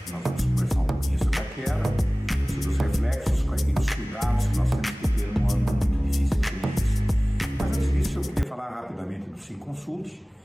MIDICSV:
0, 0, Header, 1, 3, 480
1, 0, Start_track
1, 0, Tempo, 638298
1, 533, Time_signature, 4, 2, 24, 8
1, 6339, End_track
2, 0, Start_track
2, 0, Title_t, "Upright bass"
2, 0, Program_c, 0, 32
2, 292, Note_on_c, 0, 35, 89
2, 493, Note_off_c, 0, 35, 0
2, 535, Note_on_c, 0, 37, 89
2, 869, Note_off_c, 0, 37, 0
2, 912, Note_on_c, 0, 37, 82
2, 994, Note_off_c, 0, 37, 0
2, 1254, Note_on_c, 0, 32, 79
2, 1702, Note_off_c, 0, 32, 0
2, 1731, Note_on_c, 0, 37, 97
2, 1843, Note_off_c, 0, 37, 0
2, 1871, Note_on_c, 0, 37, 82
2, 2182, Note_off_c, 0, 37, 0
2, 2211, Note_on_c, 0, 37, 89
2, 2323, Note_off_c, 0, 37, 0
2, 2455, Note_on_c, 0, 37, 90
2, 2789, Note_off_c, 0, 37, 0
2, 2832, Note_on_c, 0, 37, 85
2, 2914, Note_off_c, 0, 37, 0
2, 3176, Note_on_c, 0, 32, 83
2, 3416, Note_off_c, 0, 32, 0
2, 3416, Note_on_c, 0, 35, 93
2, 3525, Note_off_c, 0, 35, 0
2, 4032, Note_on_c, 0, 35, 86
2, 4342, Note_off_c, 0, 35, 0
2, 4374, Note_on_c, 0, 37, 92
2, 4708, Note_off_c, 0, 37, 0
2, 4752, Note_on_c, 0, 37, 89
2, 4834, Note_off_c, 0, 37, 0
2, 5092, Note_on_c, 0, 32, 75
2, 5541, Note_off_c, 0, 32, 0
2, 5572, Note_on_c, 0, 37, 101
2, 5683, Note_off_c, 0, 37, 0
2, 5712, Note_on_c, 0, 37, 85
2, 6022, Note_off_c, 0, 37, 0
2, 6055, Note_on_c, 0, 37, 93
2, 6165, Note_off_c, 0, 37, 0
2, 6293, Note_on_c, 0, 37, 96
2, 6339, Note_off_c, 0, 37, 0
2, 6339, End_track
3, 0, Start_track
3, 0, Title_t, "Drums"
3, 52, Note_on_c, 9, 82, 41
3, 128, Note_off_c, 9, 82, 0
3, 191, Note_on_c, 9, 64, 73
3, 192, Note_on_c, 9, 82, 26
3, 266, Note_off_c, 9, 64, 0
3, 267, Note_off_c, 9, 82, 0
3, 294, Note_on_c, 9, 82, 72
3, 369, Note_off_c, 9, 82, 0
3, 431, Note_on_c, 9, 82, 32
3, 506, Note_off_c, 9, 82, 0
3, 532, Note_on_c, 9, 82, 43
3, 535, Note_on_c, 9, 36, 108
3, 607, Note_off_c, 9, 82, 0
3, 610, Note_off_c, 9, 36, 0
3, 671, Note_on_c, 9, 64, 74
3, 746, Note_off_c, 9, 64, 0
3, 773, Note_on_c, 9, 82, 71
3, 848, Note_off_c, 9, 82, 0
3, 912, Note_on_c, 9, 36, 101
3, 914, Note_on_c, 9, 82, 30
3, 987, Note_off_c, 9, 36, 0
3, 989, Note_off_c, 9, 82, 0
3, 1014, Note_on_c, 9, 39, 79
3, 1015, Note_on_c, 9, 82, 40
3, 1089, Note_off_c, 9, 39, 0
3, 1090, Note_off_c, 9, 82, 0
3, 1254, Note_on_c, 9, 82, 76
3, 1255, Note_on_c, 9, 36, 58
3, 1329, Note_off_c, 9, 82, 0
3, 1330, Note_off_c, 9, 36, 0
3, 1389, Note_on_c, 9, 64, 75
3, 1391, Note_on_c, 9, 82, 31
3, 1465, Note_off_c, 9, 64, 0
3, 1466, Note_off_c, 9, 82, 0
3, 1494, Note_on_c, 9, 36, 99
3, 1496, Note_on_c, 9, 82, 42
3, 1570, Note_off_c, 9, 36, 0
3, 1572, Note_off_c, 9, 82, 0
3, 1733, Note_on_c, 9, 39, 74
3, 1734, Note_on_c, 9, 82, 75
3, 1808, Note_off_c, 9, 39, 0
3, 1809, Note_off_c, 9, 82, 0
3, 1868, Note_on_c, 9, 82, 34
3, 1943, Note_off_c, 9, 82, 0
3, 1970, Note_on_c, 9, 82, 44
3, 2045, Note_off_c, 9, 82, 0
3, 2106, Note_on_c, 9, 64, 71
3, 2181, Note_off_c, 9, 64, 0
3, 2211, Note_on_c, 9, 82, 73
3, 2286, Note_off_c, 9, 82, 0
3, 2349, Note_on_c, 9, 82, 34
3, 2425, Note_off_c, 9, 82, 0
3, 2454, Note_on_c, 9, 82, 41
3, 2455, Note_on_c, 9, 36, 118
3, 2529, Note_off_c, 9, 82, 0
3, 2531, Note_off_c, 9, 36, 0
3, 2694, Note_on_c, 9, 82, 83
3, 2769, Note_off_c, 9, 82, 0
3, 2831, Note_on_c, 9, 64, 72
3, 2832, Note_on_c, 9, 82, 33
3, 2833, Note_on_c, 9, 36, 111
3, 2906, Note_off_c, 9, 64, 0
3, 2907, Note_off_c, 9, 82, 0
3, 2908, Note_off_c, 9, 36, 0
3, 2930, Note_on_c, 9, 39, 82
3, 2932, Note_on_c, 9, 82, 44
3, 3006, Note_off_c, 9, 39, 0
3, 3007, Note_off_c, 9, 82, 0
3, 3173, Note_on_c, 9, 82, 76
3, 3176, Note_on_c, 9, 36, 62
3, 3248, Note_off_c, 9, 82, 0
3, 3251, Note_off_c, 9, 36, 0
3, 3309, Note_on_c, 9, 82, 30
3, 3384, Note_off_c, 9, 82, 0
3, 3413, Note_on_c, 9, 82, 42
3, 3488, Note_off_c, 9, 82, 0
3, 3551, Note_on_c, 9, 64, 78
3, 3626, Note_off_c, 9, 64, 0
3, 3653, Note_on_c, 9, 39, 76
3, 3654, Note_on_c, 9, 82, 75
3, 3728, Note_off_c, 9, 39, 0
3, 3729, Note_off_c, 9, 82, 0
3, 3792, Note_on_c, 9, 36, 98
3, 3792, Note_on_c, 9, 82, 35
3, 3867, Note_off_c, 9, 36, 0
3, 3867, Note_off_c, 9, 82, 0
3, 3893, Note_on_c, 9, 82, 47
3, 3969, Note_off_c, 9, 82, 0
3, 4031, Note_on_c, 9, 36, 60
3, 4106, Note_off_c, 9, 36, 0
3, 4131, Note_on_c, 9, 82, 81
3, 4206, Note_off_c, 9, 82, 0
3, 4268, Note_on_c, 9, 64, 81
3, 4269, Note_on_c, 9, 82, 35
3, 4343, Note_off_c, 9, 64, 0
3, 4344, Note_off_c, 9, 82, 0
3, 4373, Note_on_c, 9, 36, 113
3, 4374, Note_on_c, 9, 82, 42
3, 4448, Note_off_c, 9, 36, 0
3, 4449, Note_off_c, 9, 82, 0
3, 4612, Note_on_c, 9, 82, 83
3, 4687, Note_off_c, 9, 82, 0
3, 4750, Note_on_c, 9, 36, 109
3, 4751, Note_on_c, 9, 82, 33
3, 4826, Note_off_c, 9, 36, 0
3, 4826, Note_off_c, 9, 82, 0
3, 4851, Note_on_c, 9, 39, 81
3, 4852, Note_on_c, 9, 82, 45
3, 4926, Note_off_c, 9, 39, 0
3, 4928, Note_off_c, 9, 82, 0
3, 4991, Note_on_c, 9, 64, 70
3, 5066, Note_off_c, 9, 64, 0
3, 5093, Note_on_c, 9, 36, 61
3, 5094, Note_on_c, 9, 82, 76
3, 5168, Note_off_c, 9, 36, 0
3, 5169, Note_off_c, 9, 82, 0
3, 5232, Note_on_c, 9, 82, 31
3, 5308, Note_off_c, 9, 82, 0
3, 5333, Note_on_c, 9, 36, 101
3, 5335, Note_on_c, 9, 82, 43
3, 5408, Note_off_c, 9, 36, 0
3, 5410, Note_off_c, 9, 82, 0
3, 5578, Note_on_c, 9, 39, 71
3, 5579, Note_on_c, 9, 82, 76
3, 5653, Note_off_c, 9, 39, 0
3, 5654, Note_off_c, 9, 82, 0
3, 5714, Note_on_c, 9, 64, 75
3, 5715, Note_on_c, 9, 82, 35
3, 5789, Note_off_c, 9, 64, 0
3, 5790, Note_off_c, 9, 82, 0
3, 5814, Note_on_c, 9, 82, 46
3, 5890, Note_off_c, 9, 82, 0
3, 6051, Note_on_c, 9, 82, 78
3, 6126, Note_off_c, 9, 82, 0
3, 6191, Note_on_c, 9, 82, 35
3, 6266, Note_off_c, 9, 82, 0
3, 6293, Note_on_c, 9, 36, 112
3, 6293, Note_on_c, 9, 82, 42
3, 6339, Note_off_c, 9, 36, 0
3, 6339, Note_off_c, 9, 82, 0
3, 6339, End_track
0, 0, End_of_file